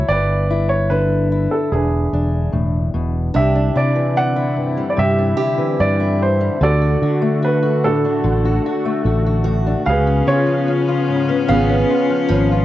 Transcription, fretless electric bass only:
0.09 G1
1.72 E1
2.13 E1
2.53 E1
2.94 E1
3.35 C2
3.76 C3
4.98 G2
5.80 G2
6.61 D2
7.02 D3
8.24 A1
9.05 A1
9.87 C#2
10.27 C#3
11.49 G#1
12.30 G#1

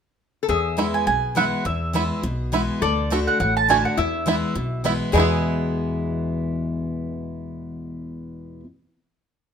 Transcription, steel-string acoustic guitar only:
0.49 E2
0.77 E3 G#3 B3 E4
1.07 B2
1.35 E3 G#3 B3 E4
1.65 E2
1.93 E3 G#3 B3 E4
2.23 B2
2.52 E3 G#3 B3 E4
2.82 D3
3.10 D3 A3 D4 F#4
3.40 A2
3.68 D3 A3 D4 F#4
3.98 E2
4.26 E3 G#3 B3 E4
4.55 B2
4.84 E3 G#3 B3 E4
5.12 E2 B2 E3 G#3 B3 E4

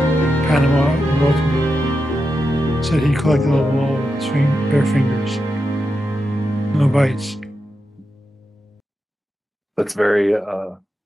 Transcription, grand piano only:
Already playing: D#2 A#3 C5
0.21 A#2
0.49 A#3
0.74 D#4
1.01 G4
1.28 A#4
1.55 G4
1.82 A#3
2.10 A#2
2.37 A#3
2.67 A#2
2.95 A#3
3.25 G#2 G#4
3.32 G#3
3.39 C4
3.46 D#4
3.53 A#4
3.60 D#5

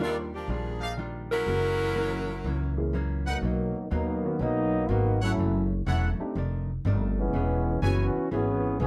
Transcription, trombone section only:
3.26 B2 D#3 F#3 A#3
3.91 D#3 F#3 A#3 B3
4.41 F#3 A#3 B3 D#4
4.90 D#3 A#3 B3 F#4
5.23 F#3 A3 C#4 E4
7.18 E3 G#3 B3 C#4
7.83 E3 B3 C#4 F#4
8.32 E3 B3 C#4 G#4
8.80 E3 B3 C#4 G#4

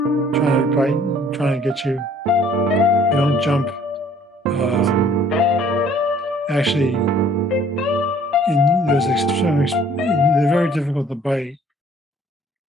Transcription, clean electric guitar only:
Already playing: D4
2.28 F5
2.42 D5
2.70 F5
3.12 D5
5.31 C5 F5
5.58 A#4 D5
5.86 D5
7.51 C5
7.78 D5
8.33 F5
8.89 G5
9.72 F5
9.99 F5
10.54 D5

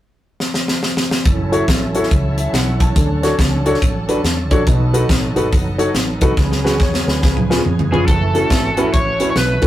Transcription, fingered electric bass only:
1.25 F#1
1.68 A1
2.11 C#2
2.53 B1
2.96 D2
3.39 C#2
3.82 A1
4.23 E2
4.51 A#1
4.67 B1
5.09 A1
5.36 G#1
5.53 F#1
5.94 A1
6.21 C2
6.37 C#2
6.80 E2
7.07 D2
7.23 C#2
7.65 F2
7.92 F1
8.08 F#1
8.51 G#1
8.94 A1
9.35 B1
9.62 C#2

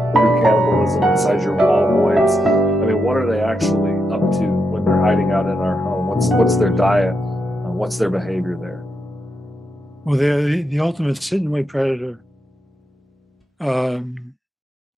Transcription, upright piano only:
Already playing: B1 B2 A4 D5 F#5 A5
0.13 A3 B3 D4 D5 B5
0.45 C#5 A#5
0.71 F#1 F#2
1.02 A#4 F#5
1.58 F#4 D5
1.87 F#3 A#3 C#4
2.17 G4 E5
2.45 G1 G2 G4 E5
3.61 E3 G3 D4
4.22 F#1 F#2
4.86 F#1 F#2
6.15 B1
6.21 F#2
6.27 D3
6.31 B3 F#5
6.39 F#4
6.46 A4

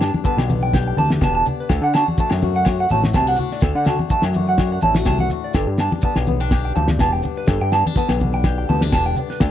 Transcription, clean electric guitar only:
0.01 A5
0.25 A5
0.63 G5
0.88 G5
0.98 A5
1.23 A5
1.35 A5
1.60 B4
1.72 A4
1.83 F#5
1.95 A5
2.20 A5
2.56 F#5
2.80 F#5
2.91 A5
3.16 A5
3.28 F#5
3.53 D5
3.63 A4
3.76 F#5
3.88 A5
4.11 A5
4.49 F#5
4.72 F#5
4.83 A5
5.07 A5
5.20 F#5
5.44 D5
5.55 A4
5.80 A5
6.05 A5
6.41 G5
6.65 G5
6.76 A5
7.00 A5
7.13 G5
7.37 B4
7.49 A4
7.61 G5
7.73 A5
7.97 A5
8.34 G5
8.58 G5
8.69 A5
8.93 A5
9.06 G5
9.30 B4
9.41 A4

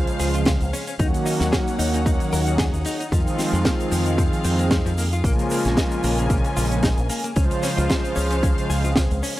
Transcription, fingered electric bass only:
0.20 C#2
0.62 C#2
1.00 D#2
1.41 D#2
1.79 D#2
2.33 D#2
2.74 D#2
3.12 F2
3.53 F2
3.92 F2
4.45 F2
4.86 F2
5.24 A#1
5.65 A#1
6.04 A#1
6.57 A#1
6.98 A#1
7.36 C#2
7.78 C#2
8.17 C#2
8.70 C#2
9.11 C#2

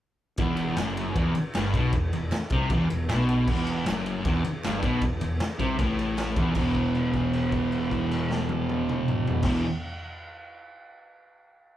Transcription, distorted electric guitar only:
0.39 E2
0.78 F#2
1.17 E2
1.36 muted distorted electric guitar stroke
1.55 G2
1.75 B2
1.93 E2
2.13 E2
2.31 muted distorted electric guitar stroke
2.52 C3
2.71 E2
2.90 E2
3.08 B2
3.48 E2
3.86 F#2
4.26 E2
4.45 muted distorted electric guitar stroke
4.64 G2
4.83 B2
5.03 E2
5.21 E2
5.40 muted distorted electric guitar stroke
5.59 C3
5.79 A2
6.37 E2
6.56 E2 B2 E3
9.44 E2 B2
9.48 E3

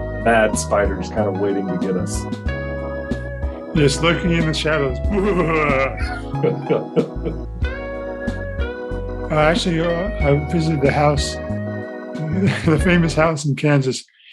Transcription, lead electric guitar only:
Already playing: D#5
0.81 C#5
2.48 C#5
3.77 B4
4.10 B4
4.42 D#5
4.73 E5
7.65 C#5
8.61 B4
9.43 A#4
9.84 D5
9.89 D#5
10.21 F#5
10.87 F#5
11.18 D#5
12.81 D5

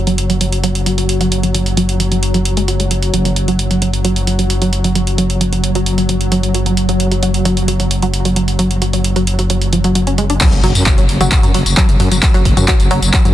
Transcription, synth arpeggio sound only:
0.07 F#3
0.30 F#3
0.41 F#3
0.64 F#3
0.86 F#3
0.98 F#3
1.21 F#3
1.43 F#3
1.54 F#3
1.77 F#3
2.00 F#3
2.12 F#3
2.34 F#3
2.57 G#3
2.68 F#4
2.80 G#3
2.91 F#3
3.14 F#3
3.25 F#3
3.48 F#3
3.71 F#3
3.82 F#3
4.05 F#3
4.27 F#3
4.39 F#3
4.62 F#3
4.84 F#3
4.95 F#3
5.18 F#3
5.41 F#3
5.53 F#3
5.75 F#3
5.98 F#3
6.09 F#3
6.32 F#3
6.55 F#3
6.66 F#3
6.89 F#3
7.12 F#3
7.23 F#3
7.45 F#3
7.68 F#3
7.80 F#3
8.03 F#3
8.25 F#3
8.36 F#3
8.59 F#3
8.82 F#3
8.93 F#3
9.16 F#3
9.39 F#3
9.50 F#3
9.73 F3
9.84 F#3
9.95 F#3
10.07 C#4
10.18 G#3
10.30 D4
10.41 F#3
10.64 F#3
10.86 F#3
10.98 F#3
11.21 F#3
11.43 F#3
11.54 F#3
11.77 F#3
12.00 F#3
12.12 F#3
12.34 F#3
12.57 F#3
12.68 F#3
12.91 F#3
13.14 F#3
13.25 F#3

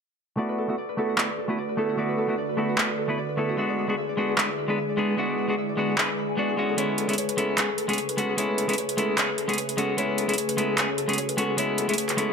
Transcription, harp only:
0.38 D5
0.49 B4
0.58 A4
0.69 F#4
0.78 D5
0.89 B4
0.98 A4
1.09 F#4
1.18 D5
1.29 B4
1.38 A4
1.49 F#4
1.58 D5
1.69 B4
1.78 A4
1.89 F#4
1.98 D5
2.09 B4
2.18 A4
2.29 F#4
2.38 D5
2.49 B4
2.58 A4
2.69 F#4
2.78 D5
2.89 B4
2.98 A4
3.09 F#4
3.18 D5
3.29 B4
3.38 A4
3.49 F#4
3.58 E5
3.69 D5
3.78 B4
3.89 G#4
3.98 E5
4.09 D5
4.18 B4
4.29 G#4
4.38 E5
4.49 D5
4.58 B4
4.69 G#4
4.78 E5
4.89 D5
4.98 B4
5.09 G#4
5.18 E5
5.29 D5
5.38 B4
5.49 G#4
5.58 E5
5.69 D5
5.78 B4
5.89 G#4
5.98 E5
6.09 D5
6.18 B5
6.29 G#5
6.38 D5
6.49 G#4
6.58 E5
6.69 A4
6.78 C#5
6.89 B4
6.98 A4
7.09 G#4
7.18 C#5
7.29 B4
7.38 A4
7.49 G#4
7.58 C#5
7.69 B4
7.78 A4
7.89 G#4
7.98 C#5
8.09 B4
8.18 A4
8.29 G#4
8.38 C#5
8.49 B4
8.58 A4
8.69 G#4
8.78 C#5
8.89 B4
8.98 A4
9.09 G#4
9.18 C#5
9.29 B4
9.38 A4
9.49 G#4
9.58 C#5
9.69 B4
9.78 A4
9.89 G#4
9.98 C#5
10.09 B4
10.18 A4
10.29 G#4
10.38 C#5
10.49 B4
10.58 A4
10.69 G#4
10.78 C#5
10.89 B4
10.98 A4
11.09 G#4
11.18 C#5
11.29 B4
11.38 A4
11.49 G#4
11.58 C#5
11.69 B4
11.78 A4
11.89 G#4
11.98 C#5
12.09 B4
12.18 A4
12.29 G#4

